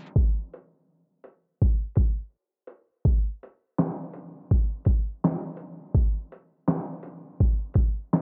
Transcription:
0.06 shaker
0.16 kick
0.54 closed hi-hat
1.24 closed hi-hat
1.62 kick
1.95 kick, closed hi-hat
2.67 closed hi-hat
3.05 kick
3.43 closed hi-hat
3.79 snare, clap
4.13 closed hi-hat
4.51 kick
4.85 kick, closed hi-hat
5.24 snare, clap
5.57 closed hi-hat
5.95 kick
6.32 closed hi-hat
6.68 snare, clap
7.03 closed hi-hat
7.40 kick
7.74 kick, closed hi-hat
8.13 snare, clap

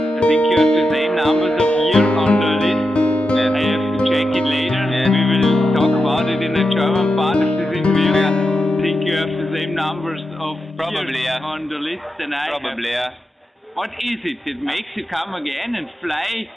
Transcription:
Already playing: A#3 D#4 A#4
0.22 A#4
0.57 D#4
0.90 A#3
1.25 D#4
1.60 A#4
1.93 G#2 G#3 C4 D#4 G4
2.26 G#3
2.61 C4
2.96 D#4
3.29 C4
3.63 G#3
3.99 C4
4.34 D#4
4.69 C3
5.05 G3
5.43 A#3
5.80 D#4
6.17 A#3
6.56 G3
6.95 A#3
7.34 D#4
7.74 D#3
7.84 G3
7.95 D4
8.05 D#4
8.14 G4

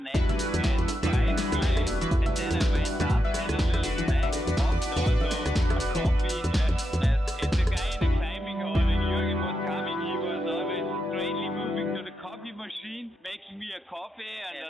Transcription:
0.14 E2 G3 D4 E4 F#4 B4 D5 F#5 E6, kick, closed hi-hat, shaker
0.29 E5, snare, closed hi-hat, low conga
0.39 closed hi-hat, open hi-hat, high bongo, shaker
0.54 E2, snare, closed hi-hat, high conga, shaker
0.64 E4, kick, snare, closed hi-hat, shaker
0.78 E2, snare, closed hi-hat
0.88 closed hi-hat, open hi-hat, high bongo, shaker
1.03 E2 G3 D4 E4 F#4 B4, closed hi-hat, low conga, shaker
1.13 A2 F#4, kick, closed hi-hat, shaker
1.28 E5, snare, high bongo, high conga
1.38 cross-stick, snare, closed hi-hat, open hi-hat, shaker
1.52 D2, cross-stick, snare, closed hi-hat, shaker
1.62 E2, kick, snare, open hi-hat, shaker
1.77 E5, cross-stick, closed hi-hat, high bongo, high conga
1.87 E1, closed hi-hat, open hi-hat, shaker
2.01 E3 G3 D4 E4 F#4 B4, snare, closed hi-hat, shaker
2.11 E2 E4 F#6, kick, closed hi-hat, high bongo, shaker
2.26 E5, snare, closed hi-hat, low conga
2.36 snare, closed hi-hat, open hi-hat, shaker
2.50 E2, snare, closed hi-hat, high conga, shaker
2.60 E4, kick, snare, closed hi-hat, high bongo, shaker
2.75 E2, snare, closed hi-hat
2.85 closed hi-hat, open hi-hat, shaker
3.00 E2 G3 D4 E4 F#4 B4, closed hi-hat, high bongo, low conga, shaker
3.10 A2 F#4, kick, closed hi-hat, shaker
3.24 G3 D4 E4 F#4 B4 E5
3.34 cross-stick, closed hi-hat, open hi-hat, high conga, shaker
3.49 D2, cross-stick, snare, closed hi-hat, high bongo, shaker
3.59 E2, kick, snare, closed hi-hat, shaker
3.73 E5, cross-stick, snare, closed hi-hat, high conga
3.83 E1 D4 F#4 B4, closed hi-hat, open hi-hat, high bongo, shaker
3.98 E3, closed hi-hat, high conga, shaker
4.08 E2 E4 B4 D5 D6, kick, closed hi-hat, shaker
4.23 E5, snare, closed hi-hat, low conga
4.32 closed hi-hat, open hi-hat, high bongo, shaker
4.47 E2, snare, closed hi-hat, high conga, shaker
4.57 E4, kick, snare, closed hi-hat, shaker
4.71 E2, snare, closed hi-hat, high bongo
4.82 closed hi-hat, open hi-hat, shaker
4.96 E2 D4 F#4 B4, closed hi-hat, low conga, shaker
5.06 A2 F#4, kick, closed hi-hat, shaker
5.20 E5, snare, high bongo, high conga
5.31 cross-stick, snare, closed hi-hat, open hi-hat, shaker
5.46 D2, cross-stick, snare, closed hi-hat, shaker
5.55 E2, kick, snare, open hi-hat, high bongo, shaker
5.70 E5, cross-stick, closed hi-hat, high conga
5.80 E1, closed hi-hat, open hi-hat, shaker
5.95 E3 D4 F#4 B4, snare, closed hi-hat, shaker
6.05 E2 E6, kick, shaker
6.20 closed hi-hat
6.29 open hi-hat, shaker
6.44 E2, closed hi-hat, shaker
6.54 kick, snare, shaker
6.69 E2, closed hi-hat
6.78 open hi-hat, shaker
6.93 E2, closed hi-hat, shaker
7.03 A2, kick, shaker
7.28 cross-stick, open hi-hat, shaker
7.42 D2, cross-stick, closed hi-hat, shaker
7.52 E2, kick, snare, shaker
7.67 cross-stick, closed hi-hat
7.77 E1, open hi-hat, shaker
7.92 closed hi-hat, shaker
8.01 E2 G3 D4 E4 F#4 B4 D5 E5 F#5 B5, kick
8.74 E2 G3 D4 E4 F#4 B4, kick

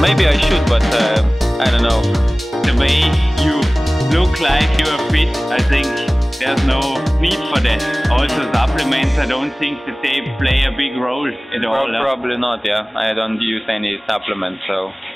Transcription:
Already playing: D#3 D4 D#4 G4 A#4 D5 G5 A#5
0.07 C3 G4, closed hi-hat, tambourine
0.18 D#3 D4 D#4 G4 A#4 D5, kick, snare, closed hi-hat, tambourine
0.31 snare, closed hi-hat, tambourine
0.42 D#1 D#3 D4 D#4 G4 A#4 D#5, open hi-hat, tambourine
0.51 snare
0.56 D#2, tambourine
0.67 kick, snare, closed hi-hat, tambourine
0.80 D#3 D4 D#4 G4 A#4 F5, snare, closed hi-hat, tambourine
0.91 open hi-hat, tambourine
1.00 snare
1.05 closed hi-hat, tambourine
1.16 F4 A#4 A#5, kick, closed hi-hat, tambourine
1.41 A#1 A#2 D4 F4 G#4 A#4 D5, open hi-hat, tambourine
1.55 tambourine
1.65 kick, snare, closed hi-hat, tambourine
1.79 A#2 D4 F4 G#4 A#4 D5, closed hi-hat
1.90 A#1, open hi-hat, tambourine
2.00 G2 G#5, closed hi-hat, tambourine
2.14 A#2 D4 F4 G#4 A#4 D5, kick, closed hi-hat, tambourine
2.28 G#1, closed hi-hat, tambourine
2.39 open hi-hat, tambourine
2.52 A#2 D4 F4 G#4 A#4 G5, tambourine
2.64 kick, snare, closed hi-hat, tambourine
2.77 D2 A#2 D4 F4 G#4 A#4 D5, closed hi-hat, tambourine
2.88 D#2, open hi-hat, tambourine
3.01 D#3 A#3 D#4 F#4 A#4 D#5, closed hi-hat, tambourine
3.13 F#4, kick, closed hi-hat, tambourine
3.33 D#5
3.37 D#2 D#3 A#3 D#4 F#4 A#4 D#5, open hi-hat, tambourine
3.51 tambourine
3.62 kick, snare, closed hi-hat, tambourine
3.76 D#3 A#3 D#4 F#4 A#4 D#5, closed hi-hat
3.86 D#2, open hi-hat, tambourine
3.95 A#5
4.00 C3, closed hi-hat, tambourine
4.11 D#3 A#3 D#4 F#4 A#4 D#5, kick, closed hi-hat, tambourine
4.25 D#2, closed hi-hat, tambourine
4.36 open hi-hat, tambourine
4.49 D#1 D#3 A#3 D#4 F#4 A#4 F#5, tambourine
4.61 kick, snare, closed hi-hat, tambourine
4.74 A#1 D#3 A#3 D#4 F#4 A#4 D#5, snare, closed hi-hat, tambourine
4.85 open hi-hat, tambourine
4.99 A#2 D4 F4 G#4 A#4 D5, closed hi-hat, tambourine
5.10 F4, kick, closed hi-hat, tambourine
5.34 A#2 D4 F4 G#4 A#4 D5, open hi-hat, tambourine
5.47 tambourine
5.59 kick, snare, closed hi-hat, tambourine
5.69 A#2 D4 F4 G#4 A#4 D5, closed hi-hat
5.83 open hi-hat, tambourine
5.88 G#5
5.97 closed hi-hat, tambourine
6.08 A#2 D4 F4 G#4 A#4 D5, kick, closed hi-hat, tambourine
6.22 closed hi-hat, tambourine
6.33 open hi-hat, tambourine
6.46 A#2 D4 F4 G#4 A#4 G5, tambourine
6.57 kick, snare, closed hi-hat, tambourine
6.71 D#3 D4 F4 G#4 A#4 D5, closed hi-hat, tambourine
6.82 D#3, open hi-hat, tambourine
6.95 D#3 D4 D#4 G4 A#4 D5, closed hi-hat, tambourine
7.06 kick, closed hi-hat, tambourine
7.31 D#3 D4 D#4 G4 A#4 D5 G5, open hi-hat, tambourine
7.45 tambourine
7.55 kick, snare, closed hi-hat, tambourine
7.69 D#3 D4 D#4 G4 A#4 D5, closed hi-hat, tambourine
7.79 open hi-hat, tambourine
7.94 closed hi-hat, tambourine
8.04 D#3 D4 D#4 G4 A#4 D5, kick, closed hi-hat, tambourine
8.18 closed hi-hat, tambourine
8.29 D#3 D4 D#4 G4 A#4 D#5, open hi-hat, tambourine
8.42 tambourine
8.54 kick, snare, closed hi-hat, tambourine
8.67 D#3 D4 D#4 G4 A#4 F5, snare, closed hi-hat, tambourine
8.78 open hi-hat, tambourine
8.92 closed hi-hat, tambourine
9.03 D4 F4 G#4 A#4 D5, kick, crash
9.11 A#4
9.19 D5
9.26 G#5
10.26 mid tom
10.40 floor tom
10.51 kick

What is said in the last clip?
Maybe I should, but uh, I don't know. the way you look like you are fit, I think there's no need for that. Also, supplements, I don't think that they play a big role at all. Pro- probably not. Yeah, I don't use any supplements, so